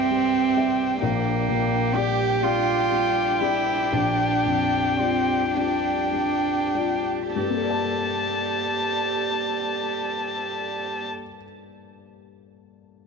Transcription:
Already playing: C2 G2 G3 C4 G4 E5 G5
0.11 G3
0.57 G3 G4 E5
1.01 A#1 A#3 D4 G4 D5 G5
1.49 A#2
1.95 G3 G4 D5
2.43 G3 F4 G4 D5
2.92 G3
3.41 G3 E4 G4 D5
3.93 A#1 D4
4.45 F2
4.99 G3 C4 F4 D5
5.54 G3 D4 F4 D5
6.13 G3
6.75 G3 F4 D5
7.36 G2 A#3 G4 A4 D5 A5
7.43 G3
7.50 A#3
7.57 A4
7.64 D5
7.70 A5

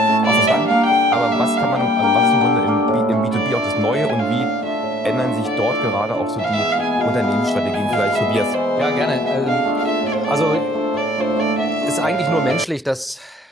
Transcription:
Already playing: A2 A5
0.08 A3 C#4 E4 A4
0.25 D5
0.29 G3
0.48 A#3 E5
0.52 D4 G4 A#4
0.68 A#3 D4 G4 F5
0.73 A#4
0.86 D3 G5
1.12 A#3 D4 G4 F5
1.17 A#4
1.32 G3 E5
1.57 A#3 D4 F5
1.61 G4 A#4
1.78 G3 G5
2.03 A#3 D4 G4 A#4
2.21 A#3 D4 G4 A#4
2.41 D3
2.67 A#3 D4 G4 A#4
2.88 A2
3.12 A3 C#4 E4 A4
3.32 D3 D5
3.54 A3 D4 F4 A4
3.73 A3 D4 F4 A4
3.93 A2 E5
4.09 G#5
4.18 A3 D4 F4 A4 F5
4.39 D3
4.62 A3 D4 F4 A4 E5
4.82 A2
5.04 A3 D4 F4 A4
5.23 A3 D4 F4 A4
5.44 D3 D5
5.69 A3 D4 F4 A4
5.90 A2
6.14 A3 D4 F4 A4
6.36 E3 E5
6.44 F5
6.54 G#3 B3 E5
6.59 E4 G#4
6.72 F5
6.77 G#3 B3 E4 G#4
6.82 G#5
6.91 G#5
6.97 B2 F5
7.23 G#3 B3 E4 G#4
7.45 E3 E5
7.68 G#3 B3 E4 G#4
7.74 G#5
7.89 B2
7.93 F5
8.12 G#3 B3 E4 G#4 E5
8.32 G#3 B3 E4 G#4 D5
8.51 E3 C5
8.76 G#3 B3 E4 G#4
8.81 D5
8.96 B2
9.01 E5
9.22 G#3 B3 E4 G#4
9.26 E5
9.43 D3 F5
9.65 A3 D4 F4 A4
9.79 F5
9.84 A3 D4 F4 A4 E5
10.03 A2
10.08 D5
10.13 C5
10.25 A3 D4 F4 A4 D5
10.49 D3
10.54 C5
10.74 A3 D4 F4 A4
10.94 A2 D5
11.17 A3 D4 F4 A4 C5
11.37 A3 D4 F4 A4 D5
11.57 D3 E5
11.81 A3 D4 F4 A4
12.02 A2 F5
12.27 A3 D4 F4 A4
12.47 A2 D5

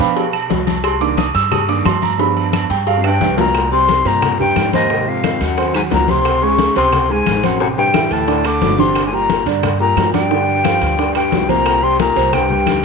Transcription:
0.00 B2 F3 B3 D4 B4 F5 G5 B5, cowbell
0.16 cowbell, high conga, low agogo, long guiro
0.33 high conga, low agogo, claves
0.50 C2, cowbell, high conga, low timbale, short guiro
0.67 cowbell, high conga, low agogo, short guiro
0.84 C6, cowbell, high conga, low agogo, long guiro, claves
1.00 D#3 A#3 D4 D6, cowbell, high conga
1.17 D#6, cowbell, high conga, low agogo, short guiro
1.34 G2 E6, cowbell, high conga, short guiro
1.51 D#6, cowbell, high conga, low conga, low agogo, long guiro, claves
1.68 D#3 A#3 D4 D6, cowbell, high conga
1.85 G2 C6, cowbell, high conga, low timbale, low agogo, short guiro, claves
2.02 A#5, high conga, low agogo, short guiro
2.18 F3 B3 D4 B5, cowbell, high conga, long guiro
2.36 high conga, low agogo
2.53 cowbell, high conga, low agogo, short guiro, claves
2.70 G2 G5, cowbell, short guiro
2.87 F5, cowbell, high conga, low agogo, long guiro
2.97 F2 F5
3.04 G2 G5, high conga, high timbale, low agogo, claves
3.21 C2, cowbell, high conga, high timbale, short guiro
3.37 A#2 A#5, cowbell, high conga, low timbale, low agogo, short guiro
3.55 high bongo, high conga, high timbale, long guiro, claves
3.72 C3 G3 G4 G5 C6, high conga
3.88 high bongo, high conga, high timbale, short guiro
4.05 G2 A#2 C3 C4 C5 A#5, high bongo, high conga, high timbale, short guiro
4.22 high bongo, high conga, low conga, high timbale, long guiro, claves
4.39 G2 G3 G4 G5, high bongo, high conga, low conga
4.56 G#2, high bongo, low bongo, high conga, high timbale, short guiro, claves
4.73 D#2 C4 C5 D#5 C6, high bongo, high conga, high timbale, short guiro
4.90 C3 C4 C5, high bongo, high conga, long guiro
5.07 F2 F5, high conga
5.24 D#3 D#4 D#5, high bongo, high conga, high timbale, short guiro, claves
5.41 D#2 F#2 F#5, high bongo, high conga, high timbale, short guiro
5.57 C4 C5 C6, high bongo, high conga, high timbale, long guiro
5.74 G#2 F#3 F#4 F#5 G#5, high bongo, high conga, high timbale, claves
5.91 C#2 A#2 A#5, high bongo, low bongo, high conga, high timbale, low timbale, short guiro
6.08 C3 C4 C5 C6, high bongo, high conga, short guiro
6.25 high bongo, high conga, high timbale, long guiro, claves
6.42 C#3 G#3 G#4 G#5 C#6, high conga
6.59 high bongo, high conga, high timbale, short guiro
6.76 C#2 C3 C4 C5 C6, high bongo, high conga, high timbale, short guiro
6.92 high bongo, high conga, low conga, high timbale, long guiro, claves
7.10 G#2 G#3 G#4 G#5, high bongo, high conga
7.26 A1, high bongo, low bongo, high conga, high timbale, short guiro, claves
7.43 F#2 C4 C5 F#5 C6, high bongo, high conga, high timbale, short guiro
7.60 F#2 C3 C4 C5 F#5, high bongo, high conga, long guiro
7.77 G2 G5, high conga
7.94 E3 E4 E5, high bongo, high conga, high timbale, short guiro, claves
8.11 D2 A2 A5, high bongo, high conga, high timbale, short guiro
8.27 D4 D5 D6, high bongo, high conga, high timbale, long guiro
8.45 D3 A3 A4 A5 D6, high bongo, high conga, high timbale, claves
8.62 G1, high bongo, low bongo, high conga, high timbale, low timbale, short guiro
8.78 C3 D3 D4 D5 C6, high bongo, high conga, short guiro
8.95 high bongo, high timbale, long guiro, claves
9.06 G#2 G#5
9.13 A#2 G3 G4 G5 A#5, high conga
9.29 high bongo, high conga, high timbale, short guiro
9.46 G2 D3 D4 D5, high bongo, high conga, high timbale, short guiro
9.63 high bongo, high conga, low conga, high timbale, long guiro, claves
9.80 A#2 G3 G4 G5 A#5, high bongo, high conga
9.97 G2, high bongo, low bongo, high conga, high timbale, low timbale, short guiro, claves
10.13 G2 D4 D5 G5 D6, high bongo, high conga, high timbale, short guiro
10.31 D3 D4 D5, high bongo, high conga, long guiro
10.48 high conga
10.64 F3 F4 F5, high bongo, high conga, high timbale, short guiro, claves
10.81 D2, high bongo, high conga, high timbale, short guiro
10.99 D4 D5 D6, high bongo, high conga, high timbale, long guiro
11.15 G2 G3 G4 G5, high bongo, high conga, high timbale, claves
11.32 C2, high bongo, low bongo, high conga, high timbale, low timbale, short guiro
11.49 A#2 C3 C4 C5 A#5, high bongo, high conga, short guiro
11.66 high bongo, high timbale, long guiro, claves
11.82 C3 G3 G4 G5 C6, high conga
11.99 A#2 A#5, high bongo, high conga, high timbale, short guiro
12.16 C2 C3 C4 C5, high bongo, high conga, high timbale, short guiro
12.33 G2 G5, high bongo, high conga, low conga, high timbale, long guiro, claves
12.50 G3 G4 G5, high bongo, high conga, low conga
12.66 D2, high bongo, low bongo, high conga, high timbale, short guiro, claves

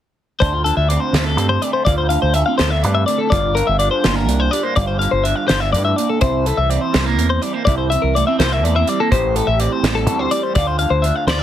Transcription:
0.40 D2 D4 C5, kick, closed hi-hat
0.53 F4
0.64 D3 A4, closed hi-hat
0.77 D2 E5
0.89 C4 D5, closed hi-hat
1.00 C5
1.13 D2 A3, snare, closed hi-hat
1.25 A4
1.37 G2 C4, closed hi-hat
1.49 C5
1.61 A3 D5, closed hi-hat
1.73 C5
1.85 D2 F4 D5, kick, closed hi-hat
1.98 C5
2.09 D3 F5, closed hi-hat
2.22 D2 C5
2.34 A3 E5, closed hi-hat
2.46 C4 F5
2.58 D2 A3 C5, snare, closed hi-hat
2.70 E5
2.83 G2 C4 D5, closed hi-hat
2.95 E5
3.06 A3 D5, closed hi-hat
3.18 A4
3.30 G1 G2 F4 D5, kick, closed hi-hat
3.55 D3 A#4, closed hi-hat
3.67 G1 E5
3.79 D4 D5, closed hi-hat
3.91 C5
4.03 G1 A#3, snare, closed hi-hat
4.16 A#4
4.28 C2 D4, closed hi-hat
4.40 C5
4.51 G3 D5, closed hi-hat
4.63 A#3 C5
4.76 G1 G2 F4 D5, kick, closed hi-hat
4.87 C5
4.99 D3 F5, closed hi-hat
5.11 G1 C5
5.24 D4 E5, closed hi-hat
5.36 F5
5.48 G1 G2 C5, snare, closed hi-hat
5.60 E5
5.73 G2 A2 D5, closed hi-hat
5.85 E5
5.96 A#2 D5, closed hi-hat
6.10 A4
6.21 C2 C3 E4 C5, kick, closed hi-hat
6.46 E3 A4, closed hi-hat
6.57 C2 E5
6.70 C4 D5, closed hi-hat
6.81 C5
6.92 C2 G3, snare, closed hi-hat
7.06 A#3 A#4
7.17 E2 C4, closed hi-hat
7.30 C5
7.42 G3 D5, closed hi-hat
7.53 A#3 C5
7.65 C2 C3 E4 D5, kick, closed hi-hat
7.78 C5
7.90 E3 E5, closed hi-hat
8.02 C2 A#4
8.15 A3 D5, closed hi-hat
8.27 C4 E5
8.39 C2 A#3 C5, snare, closed hi-hat
8.52 E5
8.63 E2 A3 D5, closed hi-hat
8.76 C4 E5
8.87 G3 D5, closed hi-hat
9.00 A#3 A4
9.12 A1 A2 G4 C5, kick, closed hi-hat
9.36 E3 A4, closed hi-hat
9.47 A1 E5
9.60 C4 D5, closed hi-hat
9.72 C5
9.83 A1 G3, snare, closed hi-hat
9.95 A4
10.06 D2 C4, closed hi-hat
10.19 C5
10.31 G3 D5, closed hi-hat
10.43 C5
10.55 D2 F4 D5, kick, closed hi-hat
10.67 C5
10.79 D3 F5, closed hi-hat
10.90 D2 C5
11.02 D4 E5, closed hi-hat
11.16 F5
11.27 D2 F2 C5 D5, snare, closed hi-hat
11.39 E5

